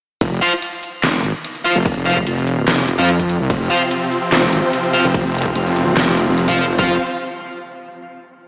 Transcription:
0.21 0.40 F1 loud
0.21 kick loud
0.21 closed hi-hat medium
0.21 crash medium
0.41 0.52 F4 medium
0.41 0.52 C5 medium
0.41 0.52 F5 loud
0.41 closed hi-hat medium
0.45 closed hi-hat medium
0.49 closed hi-hat medium
0.62 closed hi-hat medium
0.62 crash soft
0.73 shaker medium
0.83 closed hi-hat medium
1.03 1.22 F1 loud
1.03 snare loud
1.03 clap medium
1.03 closed hi-hat medium
1.03 crash medium
1.24 1.33 G#1 loud
1.24 closed hi-hat medium
1.45 closed hi-hat medium
1.45 crash soft
1.55 closed hi-hat soft
1.65 1.75 F4 medium
1.65 1.75 C5 medium
1.65 1.75 F5 medium
1.65 closed hi-hat medium
1.76 1.94 F1 loud
1.76 shaker medium
1.86 kick loud
1.86 closed hi-hat medium
1.86 crash medium
1.96 2.25 F1 medium
2.06 2.16 F4 medium
2.06 2.16 C5 medium
2.06 2.16 F5 medium
2.06 closed hi-hat soft
2.10 closed hi-hat medium
2.13 kick medium
2.13 closed hi-hat medium
2.27 2.66 F1 loud
2.27 closed hi-hat medium
2.27 crash soft
2.37 shaker medium
2.47 closed hi-hat medium
2.68 2.87 F1 loud
2.68 snare loud
2.68 clap loud
2.68 closed hi-hat medium
2.68 crash medium
2.88 2.97 F1 medium
2.88 closed hi-hat medium
2.99 3.38 F2 loud
2.99 3.09 F4 medium
2.99 3.09 C5 medium
2.99 3.09 F5 medium
3.09 closed hi-hat medium
3.09 crash soft
3.19 kick medium
3.19 closed hi-hat soft
3.19 shaker medium
3.29 closed hi-hat medium
3.40 3.48 C2 loud
3.50 3.69 F1 loud
3.50 6.75 C3 medium
3.50 6.75 F3 medium
3.50 6.75 C4 medium
3.50 kick loud
3.50 closed hi-hat medium
3.50 crash medium
3.70 3.81 F4 medium
3.70 3.81 C5 medium
3.70 3.81 F5 medium
3.70 closed hi-hat soft
3.74 closed hi-hat medium
3.77 closed hi-hat medium
3.91 closed hi-hat medium
3.91 crash soft
4.02 shaker medium
4.12 closed hi-hat medium
4.32 4.51 F1 medium
4.32 snare loud
4.32 clap medium
4.32 closed hi-hat medium
4.32 crash medium
4.53 4.62 G#1 loud
4.53 closed hi-hat medium
4.73 closed hi-hat medium
4.73 crash soft
4.84 closed hi-hat soft
4.94 5.04 F4 medium
4.94 5.04 C5 medium
4.94 5.04 F5 loud
4.94 closed hi-hat medium
5.04 5.23 F1 medium
5.04 shaker medium
5.14 kick loud
5.14 closed hi-hat medium
5.14 crash medium
5.25 5.54 F1 loud
5.35 closed hi-hat soft
5.38 closed hi-hat medium
5.42 kick medium
5.42 closed hi-hat medium
5.56 5.95 F1 loud
5.56 closed hi-hat medium
5.56 crash soft
5.66 shaker medium
5.76 closed hi-hat medium
5.97 6.26 F1 loud
5.97 snare loud
5.97 clap medium
5.97 closed hi-hat medium
5.97 crash medium
6.17 closed hi-hat medium
6.28 6.47 F1 loud
6.38 closed hi-hat medium
6.38 crash soft
6.48 6.77 F1 loud
6.48 6.64 F4 medium
6.48 6.64 C5 medium
6.48 6.64 F5 loud
6.48 kick medium
6.48 closed hi-hat soft
6.48 shaker medium
6.58 closed hi-hat medium
6.78 6.98 F1 loud
6.78 6.98 F3 medium
6.78 6.98 C4 medium
6.78 6.94 F4 medium
6.78 6.98 C5 medium
6.78 6.94 C5 medium
6.78 6.98 F5 medium
6.78 6.94 F5 medium
6.78 kick loud

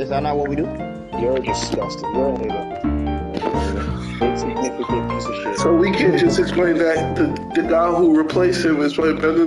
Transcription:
0.00 0.28 C4 medium
0.00 0.28 A4 medium
0.00 0.25 C5 medium
0.09 0.36 C2 medium
0.09 0.36 C3 medium
0.30 0.62 D4 medium
0.30 0.59 D5 medium
0.43 0.70 C2 medium
0.43 0.70 C3 medium
0.64 0.77 D#4 medium
0.64 0.75 D#5 medium
0.78 0.97 D#3 medium
0.78 0.97 F3 medium
0.78 0.97 A3 medium
0.78 1.11 F4 medium
0.78 1.11 C5 medium
0.78 1.08 F5 loud
1.12 1.39 C2 medium
1.12 1.40 C3 medium
1.12 1.45 A4 medium
1.12 1.45 F5 medium
1.12 1.41 A5 loud
1.47 1.76 A#1 medium
1.47 1.76 A#2 loud
1.47 1.80 A#4 medium
1.47 1.80 F5 medium
1.47 1.77 A#5 loud
1.81 2.00 D3 medium
1.81 2.00 F3 medium
1.81 2.00 A#3 medium
1.81 2.01 C5 medium
1.81 1.99 C6 loud
2.04 2.15 A#4 medium
2.04 2.14 A#5 loud
2.13 2.43 C2 loud
2.13 2.43 C3 medium
2.13 2.47 A4 medium
2.13 2.47 F5 medium
2.13 2.44 A5 loud
2.49 2.68 F3 medium
2.49 2.68 D#4 medium
2.49 2.69 G4 medium
2.49 2.67 G5 loud
2.71 3.03 F4 medium
2.71 3.03 D5 medium
2.71 3.00 F5 loud
2.84 3.13 D2 loud
2.84 3.13 D3 loud
3.07 3.38 G4 medium
3.07 3.35 G5 loud
3.20 3.38 F3 medium
3.20 3.38 A#3 medium
3.20 3.39 D4 medium
3.42 3.53 A4 loud
3.42 3.52 A5 loud
3.53 3.82 D2 loud
3.53 3.82 D3 medium
3.53 3.86 A#4 medium
3.53 3.86 F5 medium
3.53 3.83 A#5 loud
3.87 4.15 B1 medium
3.87 4.14 B2 medium
4.21 4.50 A#1 loud
4.21 4.50 A#2 loud
4.21 4.41 G4 loud
4.21 4.39 G5 loud
4.42 4.55 A4 medium
4.42 4.53 A5 loud
4.55 4.74 G3 medium
4.55 4.74 A#3 medium
4.55 4.74 D4 medium
4.55 4.82 A#4 medium
4.55 4.82 G5 medium
4.55 4.79 A#5 loud
4.83 4.90 C6 loud
4.89 5.19 A#1 loud
4.89 5.18 A#2 loud
4.89 5.10 A#4 medium
4.89 5.07 A#5 loud
5.10 5.23 C5 medium
5.10 5.22 C6 loud
5.25 5.43 G3 medium
5.25 5.44 A#3 medium
5.25 5.44 D4 medium
5.25 5.45 D5 medium
5.25 5.43 D6 loud
5.46 5.58 A#4 medium
5.46 5.57 A#5 loud
5.58 5.87 C2 loud
5.58 5.87 C3 loud
5.58 5.85 C#5 loud
5.58 5.85 A#5 loud
5.58 5.82 C#6 loud
5.86 5.93 A#5 loud
5.92 6.11 E3 medium
5.92 6.12 A#3 soft
5.92 6.12 C4 medium
5.92 6.13 A4 medium
5.92 6.11 A5 loud
6.13 6.27 G4 medium
6.13 6.25 G5 loud
6.26 6.56 G1 loud
6.26 6.56 G2 medium
6.26 6.59 E4 medium
6.26 6.60 C#5 medium
6.26 6.56 E5 loud
6.61 6.80 E3 medium
6.61 6.80 A#3 soft
6.61 6.81 C4 medium
6.61 6.94 E4 medium
6.61 6.94 C#5 medium
6.61 6.91 E5 medium
6.96 7.25 F1 medium
6.96 7.25 F2 medium
6.96 7.29 G4 medium
6.96 7.29 C5 medium
6.96 7.26 G5 loud
7.29 7.48 F3 medium
7.29 7.48 A3 medium
7.29 7.49 C4 medium
7.29 7.50 A4 medium
7.29 7.48 A5 medium
7.51 7.64 G4 medium
7.51 7.62 G5 medium
7.63 7.93 A#1 medium
7.63 7.93 A#2 medium
7.63 7.85 F4 medium
7.63 7.82 F5 loud
7.86 7.99 E4 medium
7.86 7.98 E5 medium
8.00 8.19 F3 soft
8.00 8.19 A#3 soft
8.00 8.33 D4 medium
8.00 8.33 A#4 medium
8.00 8.30 D5 medium
8.32 8.62 C2 medium
8.32 8.62 C3 medium
8.32 9.33 E4 medium
8.32 9.33 C5 medium
8.32 9.21 E5 medium
8.68 8.87 E3 soft
8.68 8.87 G3 soft
8.68 8.88 C4 soft
9.00 9.31 G1 medium
9.00 9.31 G2 medium

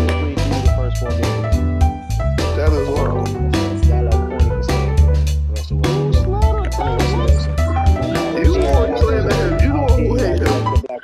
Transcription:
0.00 0.27 E2 loud
0.08 0.21 G4 medium
0.08 0.21 B4 medium
0.08 0.22 D5 medium
0.08 finger snap medium
0.37 0.61 G1 loud
0.37 0.51 E5 medium
0.37 snare medium
0.51 0.79 G5 medium
0.51 snare loud
0.65 1.02 A1 loud
0.65 1.06 E5 loud
0.65 kick loud
0.65 closed hi-hat medium
0.95 closed hi-hat medium
1.05 1.21 E2 medium
1.05 1.44 D5 medium
1.05 snare soft
1.23 1.48 A2 medium
1.23 1.36 G4 medium
1.23 1.36 A4 medium
1.23 1.37 D5 medium
1.23 finger snap medium
1.23 snare loud
1.23 closed hi-hat medium
1.44 1.79 E5 loud
1.52 1.89 E2 medium
1.52 1.91 D3 medium
1.52 1.91 G3 soft
1.52 1.91 B3 medium
1.52 kick medium
1.52 closed hi-hat medium
1.81 2.21 G5 loud
1.81 kick medium
1.81 closed hi-hat medium
2.09 2.22 A1 medium
2.09 closed hi-hat medium
2.20 2.39 E5 loud
2.24 2.36 C#2 medium
2.38 2.67 E1 medium
2.38 2.51 G4 medium
2.38 2.52 A4 medium
2.38 2.78 D5 medium
2.38 2.52 D5 medium
2.38 finger snap medium
2.38 snare loud
2.38 closed hi-hat medium
2.66 2.91 F#1 medium
2.66 kick medium
2.66 open hi-hat soft
2.77 2.97 B4 medium
2.95 3.33 G1 medium
2.95 4.10 F#3 medium
2.95 4.10 A3 soft
2.95 4.10 B3 medium
2.95 3.02 A4 loud
2.95 closed hi-hat medium
3.15 3.33 G4 medium
3.26 closed hi-hat medium
3.35 3.54 F#4 medium
3.39 3.51 D2 medium
3.53 3.78 G2 loud
3.53 3.94 E4 medium
3.53 3.67 F#4 medium
3.53 3.67 B4 medium
3.53 3.67 D5 medium
3.53 finger snap medium
3.53 snare loud
3.53 closed hi-hat medium
3.83 4.19 D2 medium
3.83 kick medium
3.83 closed hi-hat medium
3.92 4.12 F#4 medium
4.11 4.37 F#3 soft
4.11 4.37 A3 soft
4.11 4.37 B3 medium
4.11 4.31 G4 medium
4.11 kick medium
4.11 closed hi-hat medium
4.30 4.50 A4 medium
4.39 4.52 G1 medium
4.39 kick medium
4.39 closed hi-hat medium
4.50 4.70 B4 medium
4.55 4.67 B1 medium
4.68 4.94 C#2 medium
4.68 4.82 F#4 medium
4.68 4.87 G4 medium
4.68 4.83 B4 medium
4.68 4.83 D5 medium
4.68 finger snap medium
4.68 snare loud
4.68 closed hi-hat medium
4.88 5.01 A4 medium
4.97 5.59 D2 loud
4.97 5.08 D5 medium
4.97 kick loud
4.97 closed hi-hat medium
5.08 5.14 B4 medium
5.13 snare soft
5.26 closed hi-hat medium
5.56 closed hi-hat medium
5.71 5.83 D2 medium
5.84 6.09 D3 loud
5.84 6.67 E3 medium
5.84 6.67 F#3 medium
5.84 6.68 B3 medium
5.84 5.97 F#4 medium
5.84 5.98 B4 medium
5.84 5.98 D5 medium
5.84 finger snap loud
5.84 snare loud
5.84 closed hi-hat medium
6.13 6.38 A1 medium
6.13 6.20 D5 medium
6.13 kick medium
6.13 closed hi-hat medium
6.42 6.79 B1 medium
6.42 6.75 E5 loud
6.42 kick medium
6.42 closed hi-hat medium
6.71 6.80 A5 medium
6.71 closed hi-hat medium
6.80 7.20 F#5 loud
6.85 6.97 F#1 loud
6.99 7.24 C#2 loud
6.99 7.25 E3 soft
6.99 7.26 F#3 soft
6.99 7.26 B3 soft
6.99 7.13 F#4 medium
6.99 7.13 B4 medium
6.99 7.13 D5 medium
6.99 finger snap medium
6.99 snare loud
6.99 closed hi-hat medium
7.19 7.59 D5 medium
7.28 7.53 D2 medium
7.28 kick medium
7.28 closed hi-hat medium
7.57 7.94 E2 loud
7.57 7.76 E5 loud
7.57 closed hi-hat medium
7.76 7.96 G5 loud
7.85 8.69 F#3 medium
7.85 8.69 G3 medium
7.85 8.69 D4 medium
7.85 kick medium
7.85 closed hi-hat medium
7.96 8.14 E5 medium
8.01 8.13 B2 medium
8.01 snare soft
8.14 8.40 E3 loud
8.14 8.28 E4 medium
8.14 8.28 G4 medium
8.14 8.35 D5 medium
8.14 8.29 D5 medium
8.14 finger snap loud
8.14 snare loud
8.14 closed hi-hat medium
8.35 8.55 B4 medium
8.44 8.81 B1 medium
8.44 kick medium
8.44 closed hi-hat medium
8.54 8.74 E5 medium
8.73 8.91 D5 medium
8.73 kick medium
8.73 closed hi-hat medium
8.93 9.10 B4 medium
9.01 9.14 E1 medium
9.01 kick medium
9.01 closed hi-hat medium
9.12 9.30 E5 medium
9.17 9.29 G1 medium
9.30 9.55 F#1 loud
9.30 9.56 F#3 soft
9.30 9.57 G3 soft
9.30 9.57 D4 soft
9.30 9.44 E4 medium
9.30 9.44 G4 medium
9.30 9.44 D5 medium
9.30 9.51 D5 medium
9.30 finger snap medium
9.30 snare loud
9.30 closed hi-hat medium
9.51 10.04 E5 loud
9.59 9.84 G1 medium
9.59 kick medium
9.59 closed hi-hat medium
9.88 10.25 A1 loud
9.88 kick loud
9.88 closed hi-hat medium
10.17 10.83 G3 medium
10.17 10.83 B3 medium
10.17 10.83 D4 medium
10.17 closed hi-hat medium
10.32 10.44 E2 medium
10.46 10.70 A2 loud
10.46 10.59 G4 medium
10.46 10.60 A4 medium
10.46 10.60 D5 loud
10.46 10.52 G5 medium
10.46 finger snap loud
10.46 snare loud
10.46 closed hi-hat medium
10.66 10.83 B5 loud
10.75 10.83 E2 medium
10.75 kick medium
10.75 closed hi-hat medium

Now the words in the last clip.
history through the first four games of the season. That is Y'all wild. corny for slant- Y'all are corny for slandering Russell Wilson. Who Westbrook. slaughtered I mean, that? Russell What? Wilson. Who You said always slander him. You the one who hate him. The black